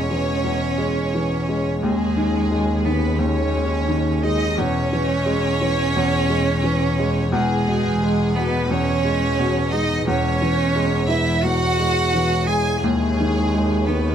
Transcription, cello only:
0.00 1.77 C#4 loud
1.80 2.86 G#3 loud
2.85 3.22 B3 medium
3.21 4.24 C#4 loud
4.23 4.57 D#4 loud
4.58 7.29 C#4 loud
7.32 8.36 G#3 loud
8.35 8.69 B3 loud
8.67 9.74 C#4 loud
9.72 10.06 D#4 loud
10.07 11.08 C#4 loud
11.08 11.44 E4 loud
11.42 12.48 F#4 loud
12.47 12.80 G#4 loud
12.80 13.88 G#3 loud
13.86 14.15 B3 medium

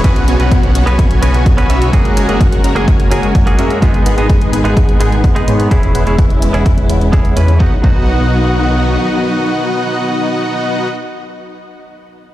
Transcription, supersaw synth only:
0.04 0.25 B3 medium
0.04 0.25 C#4 medium
0.04 0.25 F#4 medium
0.04 0.25 C#5 medium
0.04 0.25 F#5 medium
0.28 0.37 B3 medium
0.28 0.37 C#4 medium
0.28 0.37 F#4 medium
0.28 0.37 C#5 medium
0.28 0.37 G#5 loud
0.40 0.72 B3 medium
0.40 0.72 C#4 medium
0.40 0.72 F#4 medium
0.40 0.72 C#5 medium
0.40 0.72 F#5 loud
0.75 0.84 B3 medium
0.75 0.84 C#4 medium
0.75 0.84 F#4 medium
0.75 0.84 C#5 medium
0.75 0.84 F#5 loud
0.87 1.20 B3 medium
0.87 1.19 C#4 medium
0.87 1.20 F#4 medium
0.87 1.19 C#5 medium
0.87 1.20 G#5 medium
1.22 1.67 B3 medium
1.22 1.67 C#4 medium
1.22 1.67 F#4 medium
1.22 1.67 C#5 medium
1.22 1.67 G#5 medium
1.70 1.90 B3 loud
1.70 1.90 C#4 medium
1.70 1.90 F#4 medium
1.70 1.90 C#5 medium
1.70 1.90 E5 loud
1.93 2.14 F#4 medium
1.93 2.14 F#5 medium
2.17 2.26 G#3 medium
2.17 2.26 C#4 medium
2.17 2.26 F#4 medium
2.17 2.26 A#4 medium
2.17 2.26 G#5 loud
2.29 2.61 G#3 medium
2.29 2.61 C#4 medium
2.29 2.61 F#4 medium
2.29 2.61 A#4 medium
2.29 2.61 F#5 loud
2.64 2.73 G#3 medium
2.64 2.73 C#4 medium
2.64 2.73 F#4 medium
2.64 2.73 A#4 medium
2.64 2.73 A#5 loud
2.76 3.09 G#3 medium
2.76 3.09 C#4 medium
2.76 3.08 F#4 medium
2.76 3.09 A#4 medium
2.76 3.09 G#5 medium
3.11 3.56 G#3 medium
3.11 3.56 C#4 medium
3.11 3.56 F#4 medium
3.11 3.56 A#4 medium
3.11 3.56 G#5 medium
3.59 3.79 G#3 medium
3.59 3.79 C#4 medium
3.59 3.79 F#4 medium
3.59 3.79 A#4 medium
3.59 3.79 E5 loud
3.82 4.03 B3 medium
3.82 4.03 D#4 medium
4.06 4.15 G#3 medium
4.06 4.15 B3 medium
4.06 4.15 D#4 medium
4.06 4.15 B4 medium
4.06 4.15 F#5 loud
4.18 4.50 G#3 medium
4.18 4.50 B3 medium
4.18 4.50 D#4 medium
4.18 4.50 B4 medium
4.18 4.50 D#5 medium
4.53 4.62 G#3 medium
4.53 4.62 B3 medium
4.53 4.62 D#4 medium
4.53 4.62 B4 medium
4.53 4.62 G#5 loud
4.65 4.97 G#3 medium
4.65 4.98 B3 medium
4.65 4.98 D#4 medium
4.65 4.97 B4 medium
4.65 4.97 F#5 medium
5.00 5.45 G#3 medium
5.00 5.45 B3 medium
5.00 5.45 D#4 medium
5.00 5.45 B4 medium
5.00 5.45 F#5 medium
5.48 5.68 G#3 loud
5.48 5.68 B3 medium
5.48 5.68 D#4 medium
5.48 5.68 B4 medium
5.48 5.68 C#5 loud
5.71 5.92 G#3 medium
5.71 5.92 C#4 medium
5.71 5.92 E4 medium
5.71 5.92 B4 medium
5.95 6.04 G#3 medium
5.95 6.04 C#4 medium
5.95 6.04 E4 medium
5.95 6.04 B4 medium
5.95 6.04 F#5 loud
6.07 6.39 G#3 medium
6.07 6.39 C#4 medium
6.07 6.39 E4 medium
6.07 6.39 B4 medium
6.07 6.39 E5 loud
6.42 6.51 G#3 medium
6.42 6.51 C#4 medium
6.42 6.51 E4 medium
6.42 6.51 B4 medium
6.42 6.51 G#5 medium
6.54 6.87 G#3 medium
6.54 6.87 C#4 medium
6.54 6.87 E4 medium
6.54 6.87 B4 medium
6.54 6.87 F#5 medium
6.89 7.34 G#3 medium
6.89 7.34 C#4 medium
6.89 7.34 E4 medium
6.89 7.34 B4 medium
6.89 7.34 F#5 medium
7.37 7.57 G#3 medium
7.37 7.57 C#4 medium
7.37 7.57 E4 medium
7.37 7.57 B4 medium
7.37 7.57 C#5 medium
7.60 7.73 B3 medium
7.60 7.73 D#4 medium
7.60 7.73 F#4 medium
7.60 7.73 D#5 medium
7.60 7.73 F#5 medium
7.84 10.88 B3 medium
7.84 10.87 D#4 medium
7.84 10.87 F#4 medium
7.84 10.88 D#5 medium
7.84 10.87 F#5 medium

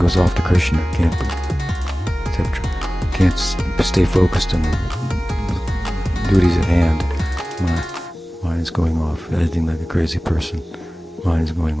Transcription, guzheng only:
0.00 0.36 G#4 medium
0.00 0.54 A#4 loud
0.08 0.23 F#4 medium
0.17 1.18 F4 medium
0.36 0.73 G#4 medium
0.55 2.06 A#4 loud
0.74 1.30 G#4 medium
1.12 1.59 F#4 medium
1.31 2.25 G#4 medium
1.59 1.75 F#4 medium
1.69 2.70 F4 medium
2.07 3.59 A#4 loud
2.25 2.82 G#4 medium
2.64 3.12 F#4 medium
2.83 3.40 G#4 medium
3.12 3.27 F#4 medium
3.21 4.21 F4 medium
3.40 3.77 G#4 medium
3.60 5.10 A#4 loud
3.78 4.35 G#4 medium
4.15 4.63 F#4 medium
4.35 5.29 G#4 medium
4.64 4.79 F#4 medium
4.73 5.74 F4 medium
5.10 6.62 A#4 loud
5.30 5.86 G#4 medium
5.68 6.15 F#4 medium
5.87 6.43 G#4 medium
6.16 6.30 F#4 medium
6.24 7.26 F4 medium
6.44 6.81 G#4 medium
6.63 8.14 A#4 loud
6.82 7.38 G#4 medium
7.20 7.67 F#4 medium
7.39 8.32 G#4 medium
7.67 7.83 F#4 medium
7.77 8.77 F4 medium
8.14 9.67 A#4 loud
8.33 8.90 G#4 medium
8.71 9.19 F#4 medium
8.90 9.47 G#4 medium
9.20 9.35 F#4 medium
9.29 10.29 F4 medium
9.48 9.85 G#4 medium
9.67 11.17 A#4 loud
9.85 10.42 G#4 medium
10.23 10.71 F#4 medium
10.43 11.37 G#4 medium
10.71 10.86 F#4 medium
10.80 11.56 F4 medium
11.18 11.56 A#4 loud
11.37 11.56 G#4 medium

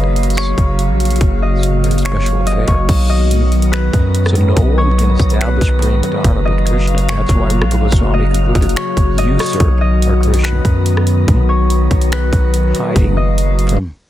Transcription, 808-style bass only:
0.00 0.54 F#1 loud
0.58 0.91 F#1 loud
0.89 1.19 A#1 loud
1.21 2.64 F#1 loud
2.68 2.88 F#1 loud
2.89 3.90 B1 loud
3.93 4.54 F#2 loud
4.57 5.17 B1 loud
5.20 5.60 B1 loud
5.61 6.02 B1 loud
6.24 7.25 F#1 loud
7.29 7.62 F#1 loud
7.61 7.91 A#1 loud
7.92 8.53 F#1 loud
8.55 8.75 F#1 loud
8.97 9.37 F#1 loud
9.60 10.61 B1 loud
10.65 11.25 F#2 loud
11.28 11.88 B1 loud
11.91 12.31 B1 loud
12.33 12.73 B1 loud
12.96 13.79 F#1 loud

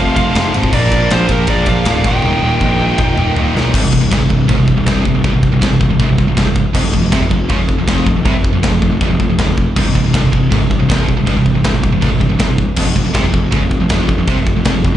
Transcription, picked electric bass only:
0.00 0.13 F1 loud
0.16 0.32 F1 loud
0.36 0.51 F1 loud
0.55 0.73 G#1 medium
0.73 0.88 A#1 loud
0.92 1.07 A#1 medium
1.12 1.27 A#1 medium
1.29 1.45 A#1 medium
1.48 1.63 A#1 medium
1.67 1.82 A#1 medium
1.86 2.01 D1 loud
2.04 2.20 D#1 medium
2.24 2.39 D#1 loud
2.42 2.58 D#1 medium
2.61 2.92 A#1 loud
2.98 3.14 D#1 medium
3.18 3.33 D#1 medium
3.37 3.52 D#1 medium
3.55 3.71 B1 medium
3.74 3.82 C1 loud
3.83 3.92 C1 medium
3.93 4.01 C1 medium
4.01 4.10 C1 medium
4.12 4.20 G1 loud
4.21 4.29 C1 medium
4.31 4.48 C1 medium
4.49 4.57 G#1 loud
4.58 4.75 C1 medium
4.76 4.85 C1 medium
4.87 5.04 C1 loud
5.06 5.13 C1 medium
5.14 5.23 C1 medium
5.24 5.33 G1 loud
5.34 5.51 C1 medium
5.52 5.61 C1 medium
5.62 5.69 C1 loud
5.70 5.79 C1 medium
5.81 5.88 C1 medium
5.88 5.98 C1 medium
5.99 6.07 D1 medium
6.08 6.17 C1 medium
6.18 6.26 C1 medium
6.27 6.36 C1 medium
6.37 6.46 C1 loud
6.46 6.64 C1 loud
6.75 6.83 F1 loud
6.85 6.93 F1 medium
6.94 7.02 F1 medium
7.04 7.11 F1 medium
7.12 7.21 C2 medium
7.22 7.30 F1 medium
7.31 7.49 F1 medium
7.50 7.59 C#2 loud
7.60 7.77 F1 medium
7.78 7.87 F1 medium
7.88 8.05 F1 loud
8.06 8.15 F1 medium
8.15 8.24 F1 medium
8.25 8.34 C2 loud
8.35 8.53 F1 medium
8.54 8.63 F1 medium
8.64 8.72 F1 loud
8.72 8.81 F1 medium
8.82 8.91 F1 medium
8.91 9.00 F1 medium
9.01 9.10 G1 loud
9.12 9.19 F1 medium
9.20 9.29 F1 medium
9.30 9.38 F1 medium
9.39 9.47 F1 loud
9.49 9.66 F1 medium
9.77 9.85 C1 loud
9.87 9.95 C1 medium
9.95 10.04 C1 medium
10.05 10.13 C1 medium
10.14 10.23 G1 medium
10.24 10.32 C1 medium
10.33 10.50 C1 medium
10.52 10.60 G#1 loud
10.62 10.79 C1 medium
10.81 10.89 C1 medium
10.90 11.07 C1 loud
11.08 11.17 C1 medium
11.18 11.26 C1 medium
11.27 11.36 G1 medium
11.36 11.54 C1 medium
11.55 11.64 C1 medium
11.65 11.73 C1 loud
11.74 11.83 C1 medium
11.84 11.92 C1 medium
11.92 12.01 C1 medium
12.02 12.10 D1 medium
12.11 12.20 C1 medium
12.21 12.29 C1 medium
12.30 12.39 C1 medium
12.40 12.47 C1 loud
12.48 12.66 C1 medium
12.77 12.85 F1 loud
12.86 12.95 F1 medium
12.96 13.05 F1 medium
13.05 13.14 F1 medium
13.15 13.24 C2 loud
13.24 13.33 F1 medium
13.34 13.51 F1 medium
13.53 13.61 C#2 loud
13.62 13.79 F1 medium
13.80 13.89 F1 medium
13.90 14.08 F1 loud
14.09 14.17 F1 medium
14.18 14.27 F1 medium
14.28 14.36 C2 medium
14.37 14.55 F1 medium
14.55 14.65 F1 medium
14.65 14.74 F1 loud
14.76 14.84 F1 medium
14.85 14.93 F1 medium

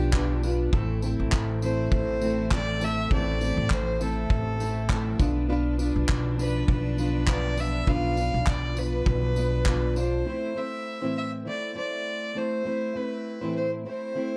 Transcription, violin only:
0.00 0.40 G4 medium
1.63 1.90 C5 medium
1.94 2.48 C5 loud
2.53 2.85 D5 loud
2.84 3.12 E5 loud
3.13 3.75 D5 loud
3.73 4.03 C5 loud
4.01 5.20 A4 medium
6.41 6.67 B4 medium
6.71 7.31 B4 medium
7.29 7.61 D5 loud
7.60 7.91 E5 loud
7.90 8.51 F5 loud
8.49 8.80 D5 loud
8.79 9.97 B4 medium
9.98 10.59 C5 medium
10.58 11.16 E5 loud
11.18 11.31 E5 medium
11.48 11.75 D5 medium
11.78 12.39 D5 medium
12.37 12.98 C5 medium
12.97 13.56 B4 medium
13.57 13.70 C5 medium
13.87 14.37 C5 medium

